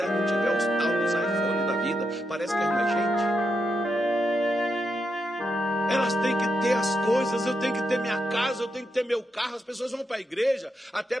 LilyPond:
<<
  \new Staff \with { instrumentName = "Flute" } { \time 12/8 \key ees \major \tempo 4. = 42 ees''8 d''8 ees''4. r8 f''4. d''8. r8. | bes''1. | }
  \new Staff \with { instrumentName = "Oboe" } { \time 12/8 \key ees \major g'4. bes'4 r8 aes'16 c''16 bes'16 aes'16 g'8 f'4. | g'1. | }
  \new Staff \with { instrumentName = "Clarinet" } { \time 12/8 \key ees \major ees'4. ees'4. f'4. d'4 r8 | ees'1. | }
  \new Staff \with { instrumentName = "French horn" } { \clef bass \time 12/8 \key ees \major g8 bes8 f8 g4 r8 aes4. bes4 r8 | g1. | }
  \new Staff \with { instrumentName = "Bassoon" } { \clef bass \time 12/8 \key ees \major bes,2~ bes,8 r8 bes,2~ bes,8 r8 | ees1. | }
>>